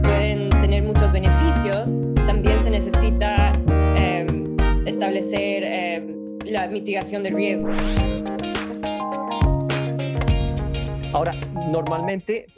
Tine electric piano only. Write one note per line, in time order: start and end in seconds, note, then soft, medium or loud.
0.00 1.81 C#3 medium
0.00 1.82 C#4 medium
0.00 1.83 F4 medium
0.00 1.84 D#5 medium
1.85 2.46 C#3 medium
1.85 2.47 C#4 medium
1.85 2.45 F4 medium
1.85 2.48 A#4 medium
2.44 3.64 A#3 medium
2.44 3.65 F4 medium
2.44 3.66 C5 medium
2.49 3.67 C#5 medium
3.66 4.86 D#3 medium
3.66 4.86 D#4 medium
3.66 3.76 F#4 medium
3.71 4.88 A#4 medium
3.75 4.91 G4 medium
4.87 7.26 G#3 medium
4.87 7.27 D#4 medium
4.87 7.28 A#4 medium
4.92 4.98 B4 medium
4.98 7.32 C5 medium
7.29 9.39 G#3 medium
7.29 9.39 D#4 medium
7.29 9.40 A#4 medium
7.34 8.82 D#5 medium
8.83 8.99 D#5 medium
8.83 8.99 G#5 medium
9.00 9.29 G5 medium
9.00 9.29 C6 medium
9.30 9.59 F5 medium
9.30 9.59 A#5 medium
9.41 11.81 C#3 medium
9.41 11.82 C#4 medium
9.41 11.83 F4 medium
9.46 11.23 D#5 medium
11.56 11.85 D#5 medium
11.56 11.85 G#5 medium
11.86 12.02 F5 medium
11.86 12.02 A#5 medium
12.03 12.10 D#5 medium
12.03 12.10 G#5 medium